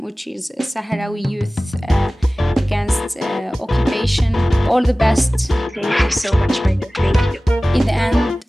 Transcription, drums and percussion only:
0.59 snare
0.92 high tom
1.25 mid tom
1.41 mid tom
1.57 floor tom
1.73 floor tom
1.90 kick, closed hi-hat
2.07 snare
2.23 kick, closed hi-hat
2.56 snare, closed hi-hat
2.88 kick, closed hi-hat
3.21 closed hi-hat
3.54 closed hi-hat
3.87 snare, closed hi-hat
4.20 kick, closed hi-hat
4.38 snare
4.52 kick, closed hi-hat
4.70 snare
4.85 kick, closed hi-hat
5.17 snare, closed hi-hat
5.50 kick, closed hi-hat
5.83 closed hi-hat
5.99 kick, snare
6.16 closed hi-hat
6.33 kick
6.49 snare, closed hi-hat
6.65 kick, snare
6.82 closed hi-hat
7.14 kick, closed hi-hat
7.31 snare, closed hi-hat
7.47 kick, closed hi-hat
7.64 closed hi-hat
7.80 snare, closed hi-hat
7.97 closed hi-hat
8.12 kick, closed hi-hat
8.30 closed hi-hat

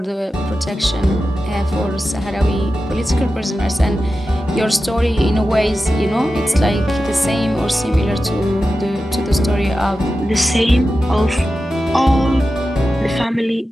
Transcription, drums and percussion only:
0.34 pandeiro, surdo
0.52 pandeiro
0.67 pandeiro
0.83 pandeiro, surdo
1.03 pandeiro, surdo
1.21 pandeiro
1.36 pandeiro, surdo
1.52 pandeiro, surdo
1.72 pandeiro, surdo
1.91 pandeiro
2.05 pandeiro, surdo
2.21 pandeiro
2.41 pandeiro, surdo
2.59 pandeiro
2.74 pandeiro
2.90 pandeiro, surdo
3.10 pandeiro, surdo
3.28 pandeiro
3.43 pandeiro
3.60 pandeiro, surdo
3.80 pandeiro, surdo
3.98 pandeiro
4.13 pandeiro, surdo
4.29 pandeiro, surdo
4.48 pandeiro, surdo
4.67 pandeiro
4.82 pandeiro, surdo
4.98 pandeiro
5.17 pandeiro, surdo
5.35 pandeiro
5.51 pandeiro
5.67 pandeiro, surdo
5.87 pandeiro, shaker, surdo
6.05 pandeiro, shaker
6.19 pandeiro
6.36 pandeiro, shaker, surdo
6.55 pandeiro, shaker, surdo
6.74 pandeiro, shaker
6.89 pandeiro, shaker, surdo
7.04 pandeiro, shaker, surdo
7.24 pandeiro, shaker, surdo
7.43 pandeiro, shaker
7.58 pandeiro, shaker, surdo
7.74 pandeiro, shaker
7.94 pandeiro, shaker, surdo
8.11 pandeiro, shaker
8.26 pandeiro
8.42 pandeiro, shaker, surdo
8.62 pandeiro, shaker, surdo
8.81 pandeiro, shaker
8.95 pandeiro
9.12 pandeiro, shaker, surdo
9.31 pandeiro, shaker, surdo
9.49 pandeiro, shaker
9.64 pandeiro, shaker, surdo
9.80 pandeiro, shaker, surdo
10.00 pandeiro, shaker, surdo
10.19 pandeiro, shaker
10.34 pandeiro, shaker, surdo
10.50 pandeiro, shaker
10.69 pandeiro, shaker, surdo
10.87 pandeiro, shaker
11.02 pandeiro, shaker
11.18 pandeiro, shaker, surdo
11.38 pandeiro, shaker, surdo
11.56 pandeiro, shaker
11.71 pandeiro, shaker
11.87 pandeiro, shaker, surdo
12.07 pandeiro, shaker, surdo
12.25 pandeiro, shaker
12.40 pandeiro, shaker, surdo
12.56 pandeiro, shaker, surdo
12.76 pandeiro, shaker, surdo
12.94 pandeiro, shaker
13.09 pandeiro, surdo

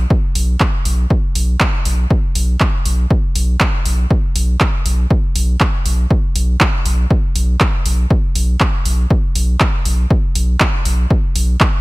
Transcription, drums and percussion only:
0.10 kick
0.35 open hi-hat
0.60 kick, clap
0.85 open hi-hat
1.10 kick
1.35 open hi-hat
1.60 kick, clap
1.85 open hi-hat
2.10 kick
2.35 open hi-hat
2.60 kick, clap
2.85 open hi-hat
3.10 kick
3.35 open hi-hat
3.60 kick, clap
3.86 open hi-hat
4.10 kick
4.36 open hi-hat
4.60 kick, clap
4.86 open hi-hat
5.11 kick
5.36 open hi-hat
5.60 kick, clap
5.86 open hi-hat
6.11 kick
6.36 open hi-hat
6.60 kick, clap
6.86 open hi-hat
7.10 kick
7.36 open hi-hat
7.60 kick, clap
7.86 open hi-hat
8.10 kick
8.35 open hi-hat
8.60 kick, clap
8.85 open hi-hat
9.10 kick
9.35 open hi-hat
9.60 kick, clap
9.85 open hi-hat
10.10 kick
10.35 open hi-hat
10.60 kick, clap
10.85 open hi-hat
11.10 kick
11.36 open hi-hat
11.60 kick, clap

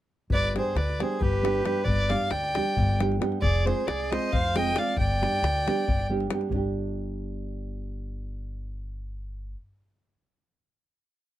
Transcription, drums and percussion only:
0.30 davul low
0.56 davul high
0.77 davul high
0.89 davul high
1.00 davul high
1.22 davul low
1.33 davul high
1.45 davul high
1.55 davul high
1.65 davul high
1.76 davul high
1.86 davul low
2.10 davul high
2.31 davul high
2.44 davul high
2.55 davul high
2.77 davul low
2.89 davul high
3.00 davul high
3.12 davul high
3.22 davul high
3.32 davul high
3.43 davul low
3.67 davul high
3.88 davul high
4.00 davul high
4.12 davul high
4.33 davul low
4.45 davul high
4.56 davul high
4.67 davul high
4.76 davul high
4.87 davul high
4.97 davul low
5.11 davul high
5.23 davul high
5.34 davul high
5.44 davul high
5.56 davul high
5.68 davul high
5.88 davul low
6.00 davul high
6.20 davul high
6.30 davul high
6.41 davul high
6.51 davul low

